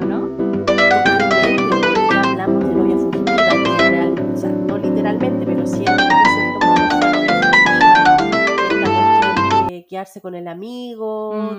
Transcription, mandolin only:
0.68 0.80 D5 medium
0.78 0.90 E5 medium
0.91 1.04 F#5 medium
1.06 1.18 G5 medium
1.20 1.30 F5 medium
1.31 1.44 E5 medium
1.43 1.56 D#5 medium
1.58 1.70 D5 medium
1.72 1.82 C5 medium
1.83 1.95 B4 medium
1.95 2.08 A4 medium
2.11 2.22 G4 medium
2.23 2.31 C5 medium
3.27 3.37 F5 medium
3.38 3.51 E5 medium
3.50 3.64 D5 medium
3.65 3.77 C5 medium
3.79 3.86 E5 medium
5.86 5.98 F#5 medium
5.98 6.10 G5 medium
6.10 6.23 A#5 medium
6.25 6.61 B5 medium
6.61 6.75 A5 medium
6.76 6.89 G5 medium
6.90 7.01 F#5 medium
7.02 7.13 F5 medium
7.13 7.27 E5 medium
7.28 7.41 F5 medium
7.42 7.53 G5 medium
7.53 7.66 B5 loud
7.66 7.79 G#5 medium
7.81 7.93 A5 medium
7.95 8.05 G5 medium
8.05 8.18 F#5 medium
8.18 8.31 F5 medium
8.32 8.45 E5 medium
8.47 8.57 D5 medium
8.58 8.70 C5 medium
8.70 8.83 B4 medium
8.85 9.21 A4 medium
9.22 9.35 B4 medium
9.37 9.49 C5 medium
9.51 9.58 A4 medium

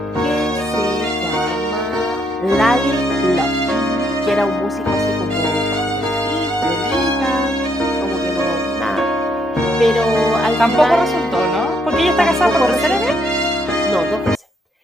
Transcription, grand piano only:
0.00 0.11 G#1 medium
0.00 0.11 G#2 medium
0.00 0.16 D#4 medium
0.00 0.17 G#4 medium
0.00 0.15 A#4 medium
0.00 0.17 C5 medium
0.15 2.46 D#2 medium
0.15 2.46 D#3 medium
0.15 0.68 D#4 medium
0.15 0.68 F#4 medium
0.15 0.68 A#4 medium
0.73 1.27 D#4 medium
0.73 1.27 F#4 medium
0.73 1.27 A#4 medium
1.33 1.86 D#4 medium
1.33 1.86 F#4 medium
1.33 1.86 A#4 medium
1.93 2.45 D#4 medium
1.93 2.45 F#4 medium
1.93 2.46 A#4 medium
2.51 4.82 C#2 medium
2.51 4.82 C#3 medium
2.51 3.04 D#4 medium
2.51 3.04 F4 medium
2.51 3.04 C#5 medium
3.09 3.62 D#4 medium
3.09 3.63 F4 medium
3.09 3.63 G#4 medium
3.68 4.21 D#4 medium
3.68 4.21 F4 medium
3.68 4.21 C#5 medium
4.27 4.80 D#4 medium
4.27 4.80 F4 medium
4.27 4.80 G#4 medium
4.86 6.88 G#1 medium
4.86 6.88 G#2 medium
4.86 5.39 D#4 medium
4.86 5.39 G#4 medium
4.86 5.39 A#4 medium
5.44 5.97 D#4 medium
5.44 5.97 G#4 medium
5.44 5.98 A#4 medium
6.03 6.56 D#4 medium
6.03 6.56 G#4 medium
6.03 6.56 A#4 medium
6.62 6.90 D#4 medium
6.62 6.91 G#4 medium
6.62 6.91 A#4 medium
6.91 9.23 C#2 medium
6.91 9.23 C#3 medium
6.91 7.72 D#4 medium
6.91 7.72 F4 medium
6.91 7.71 C#5 medium
7.80 8.33 D#4 medium
7.80 8.33 F4 medium
7.80 8.33 A#4 medium
8.39 8.92 D#4 medium
8.39 8.92 F4 medium
8.39 8.92 C#5 medium
8.97 9.51 D#4 medium
8.97 9.50 F4 medium
8.97 9.51 C#5 medium
9.56 11.87 D#2 medium
9.56 11.88 D#3 medium
9.56 10.10 D#4 medium
9.56 9.63 F4 soft
9.56 10.10 A#4 medium
9.62 10.13 F#4 medium
10.15 10.68 D#4 medium
10.15 10.68 F#4 medium
10.15 10.68 G#4 medium
10.73 11.27 D#4 medium
10.73 11.27 F#4 medium
10.73 11.27 A#4 medium
11.33 11.86 D#4 medium
11.33 11.86 F#4 medium
11.33 11.86 A#4 medium
11.92 14.23 C#2 medium
11.92 14.23 C#3 medium
11.92 12.45 D#4 medium
11.92 12.46 F4 medium
11.92 12.46 C#5 medium
12.50 13.04 D#4 medium
12.50 13.04 F4 medium
12.50 13.04 C#5 medium
13.09 13.63 D#4 medium
13.09 13.63 F4 medium
13.09 13.63 D#5 medium
13.68 14.21 D#4 medium
13.68 14.21 F4 medium
13.68 14.21 G#4 medium
14.26 14.35 G#1 medium
14.26 14.35 G#2 medium
14.26 14.35 D#4 medium
14.26 14.35 G#4 medium
14.26 14.35 A#4 medium

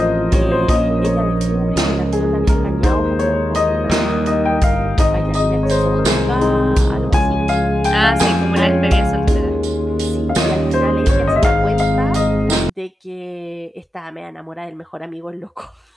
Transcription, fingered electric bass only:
0.00 0.29 A1 medium
0.32 0.66 A1 medium
0.69 1.72 A#1 medium
1.76 2.44 C#2 medium
2.47 2.80 C#2 medium
2.83 3.87 D#2 medium
3.90 4.58 D#2 loud
4.62 4.95 G1 medium
4.98 6.01 G#1 medium
6.05 6.73 C2 medium
6.77 7.10 C2 medium
7.13 8.16 C#2 medium
8.21 8.88 F2 medium
8.91 9.28 C#2 medium
9.28 10.31 D#2 medium
10.36 11.04 D#2 medium
11.06 11.40 G1 loud
11.43 12.51 G#1 medium
12.51 12.70 F1 medium

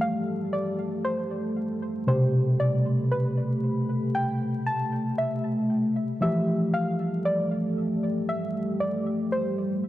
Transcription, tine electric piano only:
0.00 2.06 E3 medium
0.00 2.05 F3 medium
0.00 2.05 A3 medium
0.00 2.06 G4 medium
2.07 6.19 B2 medium
2.07 6.19 C3 medium
2.07 6.19 A3 medium
2.07 6.20 G4 medium
6.21 9.89 E3 medium
6.21 9.89 F3 medium
6.21 9.89 A3 medium
6.21 9.89 G4 medium

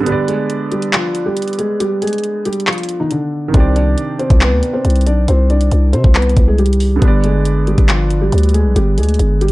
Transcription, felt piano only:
0.06 0.27 G3 medium
0.06 0.27 G4 medium
0.28 0.69 G#3 medium
0.28 0.69 G#4 medium
0.72 0.92 G3 medium
0.72 0.92 G4 medium
0.93 1.24 F3 medium
0.93 1.24 F4 medium
1.26 1.57 G3 medium
1.26 1.57 G4 medium
1.58 1.79 G#3 medium
1.58 1.79 G#4 medium
1.80 2.01 G3 medium
1.80 2.00 G4 medium
2.02 2.43 G#3 medium
2.02 2.43 G#4 medium
2.46 2.66 G3 medium
2.46 2.66 G4 medium
2.67 2.98 F3 medium
2.67 2.98 F4 medium
3.00 3.10 D#3 medium
3.00 3.10 D#4 medium
3.11 3.52 D3 medium
3.11 3.52 D4 medium
3.54 3.75 C4 medium
3.54 3.74 C5 medium
3.76 4.17 D4 medium
3.76 4.17 D5 medium
4.19 4.40 C4 medium
4.19 4.40 C5 medium
4.41 4.72 B3 medium
4.41 4.72 B4 medium
4.73 5.05 C4 medium
4.73 5.04 C5 medium
5.06 5.27 D4 medium
5.06 5.27 D5 medium
5.29 5.49 C4 medium
5.29 5.49 C5 medium
5.50 5.91 D4 medium
5.50 5.91 D5 medium
5.93 6.14 C4 medium
5.93 6.13 C5 medium
6.15 6.46 B3 medium
6.15 6.46 B4 medium
6.48 6.58 G#3 medium
6.48 6.58 G#4 medium
6.59 7.00 G3 medium
6.59 6.99 G4 medium
7.02 7.23 G3 medium
7.02 7.22 G4 medium
7.24 7.65 G#3 medium
7.24 7.65 G#4 medium
7.67 7.88 G3 medium
7.67 7.88 G4 medium
7.89 8.20 F3 medium
7.89 8.19 F4 medium
8.22 8.53 G3 medium
8.22 8.52 G4 medium
8.54 8.75 G#3 medium
8.54 8.74 G#4 medium
8.76 8.97 G3 medium
8.76 8.96 G4 medium
8.98 9.39 G#3 medium
8.98 9.38 G#4 medium
9.41 9.51 G3 medium
9.41 9.51 G4 medium

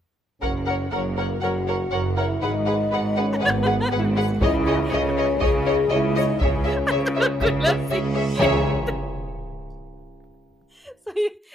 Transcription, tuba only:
0.42 0.87 F#1 soft
0.91 1.36 F#1 soft
1.42 1.86 F#1 soft
1.92 2.36 F#1 soft
2.42 2.86 G#1 soft
2.91 3.36 G#1 soft
3.42 3.86 G#1 medium
3.91 4.36 G#1 medium
4.42 4.86 C#2 medium
4.91 5.35 C#2 medium
5.42 5.85 C#2 medium
5.91 6.28 C#2 medium
6.41 6.85 C#2 medium
6.90 7.35 C#2 medium
7.41 7.85 C#2 soft
7.91 8.34 C#2 soft
8.41 8.61 C#2 medium

